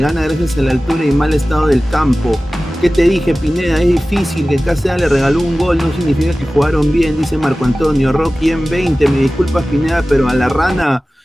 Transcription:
Already playing: E1 A3 C4 E4 B4
0.09 kick, closed hi-hat, ride
0.20 C2
0.29 closed hi-hat
0.40 A1
0.50 closed hi-hat, ride
0.61 A1
0.70 kick, open hi-hat, low woodblock
0.91 snare, clap, closed hi-hat, ride, low woodblock
1.11 A1, closed hi-hat
1.22 low woodblock
1.31 closed hi-hat, ride
1.42 closed hi-hat
1.63 low woodblock
1.72 A1 C5, kick, closed hi-hat, ride
1.93 closed hi-hat
2.13 closed hi-hat, ride
2.33 G1, kick, open hi-hat, low woodblock
2.44 G1
2.54 snare, clap, closed hi-hat, ride
2.65 E2
2.74 closed hi-hat
2.85 G1
2.95 closed hi-hat, ride
3.06 E1, closed hi-hat
3.35 kick, closed hi-hat, ride
3.46 C2, closed hi-hat
3.56 closed hi-hat
3.67 A1
3.76 closed hi-hat, ride
3.87 A1
3.97 kick, open hi-hat, low woodblock
4.17 E2, snare, clap, closed hi-hat, high tom, ride, low woodblock
4.28 high tom
4.38 closed hi-hat, high tom
4.49 mid tom, low woodblock
4.58 G1, closed hi-hat, mid tom, ride
4.69 closed hi-hat
4.78 C2, kick, mid tom
4.89 mid tom, low woodblock
4.99 E1 G3 B3 E4 B4, kick, closed hi-hat, crash, ride
5.19 closed hi-hat
5.40 closed hi-hat, ride
5.60 D2, kick, open hi-hat, low woodblock
5.71 D2
5.80 snare, clap, closed hi-hat, ride
5.91 B1
6.01 closed hi-hat
6.12 D2
6.21 closed hi-hat, ride
6.32 B1, closed hi-hat
6.62 kick, closed hi-hat, ride
6.73 G1
6.82 closed hi-hat
6.93 E1
7.03 closed hi-hat, ride
7.14 E2
7.23 kick, open hi-hat, low woodblock
7.44 snare, clap, closed hi-hat, ride, low woodblock
7.64 E1, closed hi-hat
7.75 low woodblock
7.84 closed hi-hat, ride
7.95 closed hi-hat
8.16 low woodblock
8.25 E1 D4, kick, closed hi-hat, ride
8.46 closed hi-hat
8.66 closed hi-hat, ride
8.86 D2, kick, open hi-hat, low woodblock
8.97 D2
9.07 snare, clap, closed hi-hat, ride
9.18 B1
9.27 closed hi-hat
9.38 D2
9.48 closed hi-hat, ride
9.59 B1, closed hi-hat
9.88 kick, closed hi-hat, ride
9.99 G1, closed hi-hat
10.09 closed hi-hat
10.20 E1
10.29 closed hi-hat, ride
10.40 E2
10.50 kick, open hi-hat, low woodblock
10.70 G1, snare, clap, closed hi-hat, ride, low woodblock

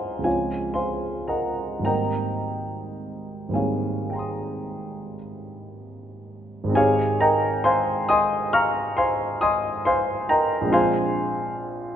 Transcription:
Already playing: C#2 F3 G#3 C4 D#4 G#4 A#4 C5 C#5 D#5 F5 F#5 G#5 A#5 C6
0.19 C#2 F3 G#3
0.23 C4 F4 G#4 C#5 F5 G#5
0.74 C5 F5 G#5 C6
1.28 A#4 D#5 F#5 A#5
1.80 G#1 G3 A#3
1.84 C4 D#4 A#4 D#5 G5 A#5
3.49 G#1 G3 A#3
3.53 C4 D#4 G#4 C#5 F5 G#5
4.10 G5 A#5
4.16 C6 D#6
6.64 G#1 G#3
6.69 C4 D#4
6.75 G4 G#4 C#5 F5 G#5
7.20 A#4 D#5 G5 A#5
7.64 C5 F5 G#5 C6
8.09 D#5 G#5 C6 D#6
8.53 F5 A#5 C#6 F6
8.97 C5 F5 G#5 C6
9.41 D#5 G#5 C6 D#6
9.85 C5 F5 G#5 C6
10.29 A#4 D#5 G5 A#5
10.61 A#1 G#3
10.66 C4 D4
10.72 F4 C5 F5 G#5 C6

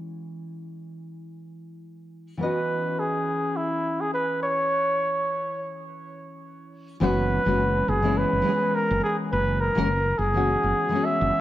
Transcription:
Already playing: E3 G#3 B3 C#4 F#4
2.37 E3 B3 C#4 B4
2.42 F#4 D#5
2.99 G#4
3.56 E4
4.01 G#4
4.14 B4
4.42 C#5
7.00 F#1 E3 G#3 B3 C#4 F#4 B4
7.45 F#1 E3 G#3 B3 C#4 F#4
7.88 F#1 G#4
8.02 E3 G#3 B3 C#4 E4
8.17 B4
8.33 F#1
8.42 E3 G#3 B3
8.47 C#4 G#4
8.75 A#4
8.91 F#1
9.04 G#4
9.32 F#1 B4
9.60 A#4
9.75 F#1 E3 G#3 B3 C#4 A#4
10.18 F#1 G#4
10.34 E3 G#3 B3 C#4 F#4
10.63 F#1
10.89 E3 G#3 B3
10.94 C#4 F#4
11.05 E5
11.21 F#1

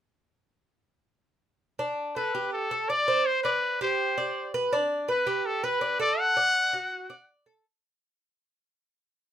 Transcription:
1.79 D4
2.15 A4 B4
2.35 G4
2.53 A4
2.71 A4
2.89 D5
3.08 C5
3.26 C5
3.43 B4 D5
3.81 G4 C5
4.18 D5
4.54 B4
4.73 D4
5.08 B4
5.27 G4
5.46 A4
5.64 B4
5.81 D5
6.00 A4 D5
6.20 F#5
6.37 D5
6.73 F#4
7.10 D5
7.46 A4

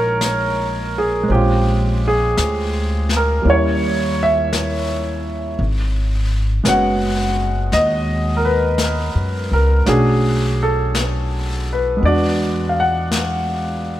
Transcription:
Already playing: A#1 F#3 G#3 A#3 C#4 D#4 F4 A#4 C#5 D#5
0.21 brush sweep, snare, hi-hat pedal
0.98 G#4
1.23 G#3
1.28 A#1 C4 C#4 G4, brush sweep
1.35 F4
2.08 G#4
2.37 D2, brush sweep, snare, hi-hat pedal
3.09 snare
3.17 A#4
3.42 D#2 G3 A#3 C#4, brush sweep
3.47 E4 C#5
4.23 E5
4.53 brush sweep, snare, hi-hat pedal
5.59 G#1, brush sweep
6.64 F#1 G#3 B3 C#4, brush sweep, snare, hi-hat pedal
6.68 F#4 F#5
7.72 D#2 D#5, brush sweep, snare
8.37 A#4
8.45 B4
8.78 brush sweep, snare, hi-hat pedal
9.15 F#2
9.52 C#2 A#4
9.85 B1 A3 C#4 D4 F#4 G#4, brush sweep, snare
10.63 A4
10.95 brush sweep, snare, hi-hat pedal
11.73 B4
11.97 G#3 B3
12.02 E2 D4 D5, brush sweep
12.07 F#4
12.69 F5
12.80 F#5
13.11 brush sweep, snare, hi-hat pedal

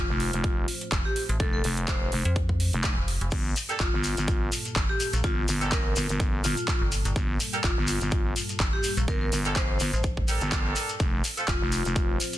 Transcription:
Already playing: A3 F4 C5
0.09 F1
0.20 open hi-hat
0.33 F1, closed hi-hat
0.44 kick, closed hi-hat
0.68 open hi-hat
0.81 closed hi-hat
0.92 F1, kick, clap, closed hi-hat
1.05 G4
1.16 open hi-hat
1.29 A1, closed hi-hat
1.40 F1 A4, kick, closed hi-hat
1.53 A4
1.64 F1, open hi-hat
1.77 closed hi-hat
1.88 C5, kick, clap, closed hi-hat
2.12 F1, open hi-hat
2.25 F2, closed hi-hat
2.36 kick, closed hi-hat
2.49 kick
2.60 open hi-hat
2.73 F1, closed hi-hat
2.84 kick, clap, closed hi-hat
2.97 F1
3.08 open hi-hat
3.21 F1, closed hi-hat
3.31 G1 G3 A#3 A5, kick, closed hi-hat, crash, shekere
3.56 open hi-hat, shekere
3.69 A#3 D4 G4 A4, closed hi-hat, shekere
3.80 G1 F4, kick, clap, closed hi-hat, shekere
3.93 G1
4.04 open hi-hat, shekere
4.17 G1, closed hi-hat, shekere
4.28 kick, closed hi-hat, shekere
4.52 open hi-hat, shekere
4.65 closed hi-hat, shekere
4.76 G1, kick, clap, closed hi-hat, shekere
4.89 G4
5.00 open hi-hat, shekere
5.13 A#1, closed hi-hat, shekere
5.24 G1 F4, kick, closed hi-hat, shekere
5.48 G1, open hi-hat, shekere
5.61 A#3 D4 G4 A4, closed hi-hat, shekere
5.72 A#4, kick, clap, closed hi-hat, shekere
5.96 G1, open hi-hat, shekere
6.09 G1, closed hi-hat, shekere
6.20 kick, closed hi-hat, shekere
6.44 G1 F4, open hi-hat, shekere
6.57 closed hi-hat, shekere
6.68 kick, clap, closed hi-hat, shekere
6.81 G1
6.92 open hi-hat, shekere
7.05 G1, closed hi-hat, shekere
7.16 G1, kick, closed hi-hat, shekere
7.40 open hi-hat, shekere
7.53 A#3 D4 G4 A4, closed hi-hat, shekere
7.64 G1 F4, kick, clap, closed hi-hat, shekere
7.77 G1
7.87 open hi-hat, shekere
8.01 G1, closed hi-hat, shekere
8.11 kick, closed hi-hat, shekere
8.36 open hi-hat, shekere
8.49 closed hi-hat, shekere
8.60 G1, kick, clap, closed hi-hat, shekere
8.73 G4
8.83 open hi-hat, shekere
8.97 A#1, closed hi-hat, shekere
9.08 G1 A#4, kick, closed hi-hat, shekere
9.21 A#4
9.32 G1, open hi-hat, shekere
9.45 A#3 D4 G4 A4, closed hi-hat, shekere
9.56 C5, kick, clap, closed hi-hat, shekere
9.80 G1, open hi-hat, shekere
9.93 A1, closed hi-hat, shekere
10.03 kick, closed hi-hat, shekere
10.17 kick
10.28 A#3 D4 G4 A4, open hi-hat, shekere
10.41 G1, closed hi-hat, shekere
10.52 kick, clap, closed hi-hat, shekere
10.76 open hi-hat, shekere
10.89 closed hi-hat, shekere
11.00 F1 A3 F4 C5, kick, closed hi-hat, shekere
11.24 open hi-hat, shekere
11.37 A3 C4 F4 A4, closed hi-hat, shekere
11.48 F1 F4, kick, clap, closed hi-hat, shekere
11.61 F1
11.72 open hi-hat, shekere
11.85 F1, closed hi-hat, shekere
11.96 kick, closed hi-hat, shekere
12.20 open hi-hat, shekere
12.33 closed hi-hat, shekere

